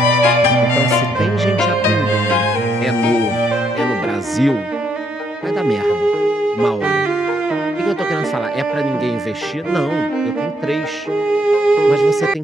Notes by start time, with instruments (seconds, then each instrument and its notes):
Already playing: cello B2, viola D5
0.00 violin B5
0.23 violin F4 G#5
0.44 cello B2, violin G5
0.70 violin F5
0.91 violin F4 D5
1.14 cello G#2, viola C5
1.38 viola D5
1.58 violin F4, viola C5
1.83 cello G#2, violin D#5
2.07 violin F5
2.30 violin F4 G#5
2.55 cello A#2, viola A#4, violin G5
3.03 violin D#4
3.28 cello A#2, viola D5
3.52 viola C5
3.77 violin D4, cello G4, viola A#4
4.01 viola D#3, cello F4
4.26 cello D#4
4.48 violin A#4 G5
4.72 viola A#3, cello D4
4.96 cello D#4
5.20 violin A#4 G5
5.43 viola D#3, cello G#4
5.89 violin C5 F5
6.13 viola D#3
6.58 cello G#4, violin C5 F5
6.82 viola D3, cello G4
7.05 cello F4
7.28 violin A#4 G#5
7.50 viola D#3, cello D#4
7.76 cello F4
7.98 cello G4, violin A#4 G5
8.22 viola A#3, cello D4
8.69 violin A#4 F5
8.94 viola F3
9.41 cello G4, violin A#4 F5
9.65 viola D#3, cello F4
9.88 cello D#4
10.11 cello C4, violin A#4 G5
10.35 viola A#3, cello D4
10.60 cello D#4
10.83 violin A#4 G5
11.07 viola D#3, cello G#4
11.53 violin C5 F5
11.77 viola D#3
12.22 cello G4, violin C5 F5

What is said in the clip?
Então, se tem gente aprendendo, é novo, é no Brasil, vai dar merda uma hora. O que, que eu tô querendo falar? É para ninguém investir? Não, eu tenho três. Mas você tem